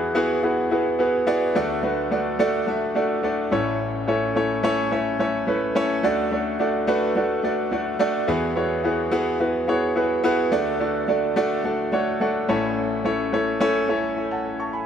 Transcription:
Already playing: E2 E3 B3 E4 F#4 G#4 B4
0.15 B3 E4 F#4 G#4 B4
0.43 B3 E4 F#4 G#4 B4
0.71 B3 E4 F#4 G#4 B4
0.99 B3 E4 F#4 G#4 B4
1.27 B3 E4 F#4 G#4 D5
1.55 D2 D3 A3 D4 F#4 A4 D5
1.83 A3 D4 F#4 A4 B4
2.11 A3 D4 F#4 A4 D5
2.39 A3 D4 F#4 A4 D5
2.67 A3 D4 F#4 A4 E5
2.95 A3 D4 F#4 A4 D5
3.23 A3 D4 F#4 A4 D5
3.51 A1 A2 A3 C#4 E4 A4 C#5
4.07 A3 C#4 E4 A4 C#5
4.35 A3 C#4 E4 A4 C#5
4.63 A3 C#4 E4 A4 C#5
4.91 A3 C#4 E4 A4 C#5
5.19 A3 C#4 E4 A4 C#5
5.47 A3 C#4 E4 A4 B4
5.75 A3 C#4 E4 A4 C#5
6.03 D2 D3 A3 D4 F#4 A4 D5
6.31 A3 D4 F#4 A4 D5
6.59 A3 D4 F#4 A4 D5
6.87 A3 D4 F#4 A4 B4
7.16 A3 D4 F#4 A4 D5
7.43 A3 D4 F#4 A4 D5
7.71 A3 D4 F#4 A4 D5
7.99 A3 D4 F#4 A4 D5
8.28 E2 E3 B3 E4 F#4 G#4 B4
8.56 B3 E4 F#4 G#4 C#5
8.84 B3 E4 F#4 G#4 B4
9.11 B3 E4 F#4 G#4 B4
9.40 B3 E4 F#4 G#4 B4
9.68 B3 E4 F#4 G#4 C#5
9.96 B3 E4 F#4 G#4 B4
10.24 B3 E4 F#4 G#4 B4
10.52 D2 D3 A3 D4 F#4 A4 D5
10.80 A3 D4 F#4 A4 D5
11.08 A3 D4 F#4 A4 D5
11.36 A3 D4 F#4 A4 D5
11.64 A3 D4 F#4 A4 D5
11.92 A3 D4 F#4 A4 C#5
12.20 A3 D4 F#4 A4 D5 F#5
12.48 A1 A2 A3 C#4 E4 A4 C#5 A5
13.04 A3 C#4 E4 A4 C#5
13.33 A3 C#4 E4 A4 C#5
13.60 A3 C#4 E4 A4 C#5
13.88 A3 C#4 E4 A4 C#5
14.31 F#5 A5
14.60 A5 C#6
14.73 G#5 B5

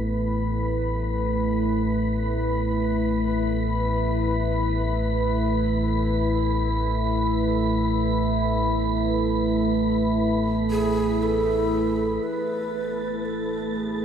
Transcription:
Already playing: A1 A2 A3 E4 B4 B5
10.71 G#4
11.22 A4
12.23 A1 A2 A3 B4 A6
13.25 A4
13.76 G#4

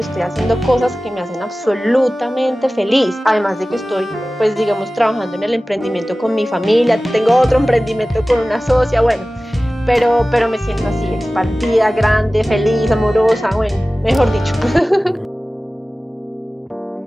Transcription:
Already playing: D3 A#3 C4 D4 F4 F#4 G#4
0.36 F#1 D3 A#3 C4 F#4 F5, snare, closed hi-hat
0.62 snare
0.77 G3 D4 F4 A4
0.82 A#4
1.23 F4
1.64 D4
2.48 A#3
2.89 C4
3.25 D#4
3.31 D4
3.70 G3 D4 F4 G4 A4 A#4
4.10 D3 D4 F4 G#4
4.15 B4
4.22 C5
4.56 F4
4.99 D4
5.76 G3 D#4 F4 A#4
5.82 B3 B4
6.23 C#4
6.64 D#4, snare
6.87 snare
7.05 G4, snare
7.29 snare
7.43 C2 C3 D#3 C4 D4, kick, closed hi-hat
7.48 F4 A#4
7.70 cross-stick
7.87 F4, closed hi-hat
8.10 kick, cross-stick
8.27 cross-stick, closed hi-hat
8.31 D4
8.67 A#1, kick, closed hi-hat
9.10 closed hi-hat
9.15 A#3
9.36 muted fingered electric bass stroke
9.53 A#1 C4, kick, closed hi-hat
9.95 D4, muted fingered electric bass stroke, cross-stick, closed hi-hat
10.19 C2
10.36 closed hi-hat
10.40 G4
10.61 G#1
10.77 A1 A2 A3 C4, closed hi-hat
10.81 D#4 F4 G4
11.04 cross-stick
11.21 D#4, closed hi-hat
11.44 kick, cross-stick
11.60 F4, cross-stick, closed hi-hat
12.01 G1, kick, closed hi-hat
12.44 D2 D3 A#3 C4, closed hi-hat
12.48 F#4 F5
12.87 C2, kick, closed hi-hat
13.29 cross-stick, closed hi-hat
13.51 kick, closed hi-hat
13.69 F#1, cross-stick, closed hi-hat
14.08 G1 G3 C#4 G4 D5 F5 G5 D6, kick, closed hi-hat, crash, muted conga
14.13 D4 F4 A4 A#4
14.54 D#4, closed hi-hat, muted conga, high conga

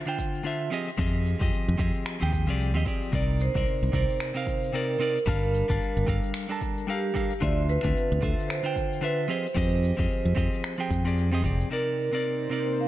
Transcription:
0.06 D3 D4 F4 C5 G5
0.19 kick, shaker
0.35 shaker
0.43 D3 D4 F4 C5 E5, shaker
0.70 F3 C4 G4 G#4 D#5, shaker
0.88 shaker
0.97 F2 F3 C4 G4 G#4 D#5, kick, shaker
1.26 shaker
1.39 F2 F3 C4 G4 G#4 D#5, kick, shaker
1.53 shaker
1.68 F2
1.78 F2 F3 C4 G4 G#4 D#5, kick, shaker
1.95 shaker
2.06 finger snap, shaker
2.20 D#2 F3 C4 G4 G#4 G5
2.33 kick, shaker
2.47 C2 F3 C4 G4 G#4 D5, shaker
2.60 shaker
2.74 D#2 F3 C4 G4 G#4 D#5
2.85 F3 C4 G4 G#4 D5, kick, shaker
3.02 shaker
3.12 C2 C3 C4 D#4 A#4 D5, kick, shaker
3.40 C5, shaker
3.54 C2 C3 C4 D#4 A#4 D5, kick, shaker
3.67 shaker
3.83 C2
3.92 C2 C3 C4 D#4 A#4 C5 D5, kick, shaker
4.09 shaker
4.20 finger snap, shaker
4.34 C3 C4 D#4 A#4 F5
4.47 kick, shaker
4.63 shaker
4.72 C3 C4 D#4 A#4 D5, shaker
4.99 C3 C4 D#4 A#4 D5, shaker
5.17 shaker
5.26 G1 G3 D4 A#4 F5 A5, kick, shaker
5.54 shaker
5.68 G1 G3 D4 A#4 F5 A5, kick, shaker
5.81 shaker
5.97 G1
6.06 G1 G3 D4 A4 A#4 F5, kick, shaker
6.23 shaker
6.34 finger snap, shaker
6.49 G3 D4 A4 A#4 A5
6.62 kick, shaker
6.77 shaker
6.87 G3 D4 G4 A4 A#4 F5, shaker
7.14 G3 D4 A4 A#4 F5, kick, shaker
7.31 shaker
7.40 D2 D3 D4 F4 C5 D5 E5, kick, shaker
7.69 B4, shaker
7.82 D2 D3 C4 D4 F4 E5, kick, shaker
7.97 shaker
8.12 D2
8.21 D2 D3 D4 F4 A4 C5 E5, kick, shaker
8.40 shaker
8.48 C5, finger snap, shaker
8.63 D3 D4 F4 C5 G5
8.76 kick, shaker
8.93 shaker
9.01 D3 D4 F4 B4 C5 E5, shaker
9.28 F3 C4 G4 G#4 C5 D#5, shaker
9.46 shaker
9.54 F2 F3 C4 G4 G#4 D#5, kick, shaker
9.84 shaker
9.97 F2 F3 C4 G4 G#4 D#5, kick, shaker
10.11 shaker
10.25 F2
10.35 F2 F3 C4 G4 G#4 D#5, kick, shaker
10.53 shaker
10.64 finger snap, shaker
10.78 F3 C4 G4 G#4 G5
10.90 F2, kick, shaker
11.04 F3 C4 G4 G#4 D5, shaker
11.18 shaker
11.31 F3 C4 G4 G#4 D#5
11.42 F1 F3 C4 G4 G#4 D5, kick, shaker
11.61 shaker
11.70 C3 A#3 C4 D#4 A#4 C5 D5
12.11 C3 C4 D#4 A#4 D5
12.50 C3 C4 D#4 A#4 D5
12.81 F5

